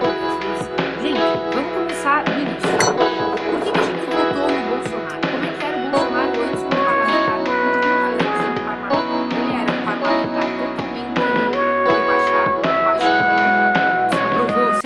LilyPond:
<<
  \new Staff \with { instrumentName = "Muted trumpet" } { \time 4/4 \key e \major \tempo 4 = 81 r1 | r1 | r4 cis''4 b'4 gis'8. r16 | r2. b'8 cis''8~ |
cis''4 e''8 fis''4. cis''8 dis''8 | }
  \new Staff \with { instrumentName = "Synth texture" } { \time 4/4 \key e \major fis'1~ | fis'1~ | fis'1~ | fis'1~ |
fis'1 | }
  \new Staff \with { instrumentName = "Harpsichord" } { \time 4/4 \key e \major <b e' gis' b'>4. <b e' gis' e''>2~ <b e' gis' e''>8 | <b e' gis' b'>4. <b e' gis' e''>2~ <b e' gis' e''>8 | <cis' dis' e' b'>4. <cis' dis' e' dis''>2~ <cis' dis' e' dis''>8 | <cis' dis' e' b'>4. <cis' dis' e' dis''>2~ <cis' dis' e' dis''>8 |
<b e' gis' b'>4. <b e' gis' b'>2~ <b e' gis' b'>8 | }
  \new Staff \with { instrumentName = "Ambient pad" } { \clef bass \time 4/4 \key e \major r1 | r1 | b1~ | b1 |
<b, gis>1 | }
  \new Staff \with { instrumentName = "Sub bass" } { \clef bass \time 4/4 \key e \major cis,4. b,,2~ b,,8~ | b,,4~ b,,16 r16 b,,4 gis,,4. | cis,4. b,,2~ b,,8~ | b,,4~ b,,16 r16 b,,4~ b,,16 cis,4~ cis,16 |
cis,4. b,,2~ b,,8 | }
  \new DrumStaff \with { instrumentName = "Drums" } \drummode { \time 4/4 <bd cymr>8 cymr16 bd16 <cymr sn>8 hho16 bd16 cymr8 cymr8 <cymr sn>16 sn16 <cymr sn>8 | hho16 bd16 cymr8 <cymr sn>16 sn16 cymr16 bd16 cymr8 <bd cymr>8 <cymr sn>16 sn16 cymr8 | <bd cymr>8 cymr16 bd16 <cymr sn>8 hho16 bd16 cymr8 cymr8 <cymr sn>16 sn16 <bd cymr>8 | <bd cymr>8 <cymr sn>16 bd16 <cymr sn>16 sn16 cymr16 bd16 cymr8 <bd cymr>8 <cymr sn>16 sn16 cymr8 |
<bd cymr>8 cymr16 bd16 <cymr sn>8 hho16 bd16 cymr8 <cymr sn>8 <cymr sn>16 sn16 <bd cymr>8 | }
>>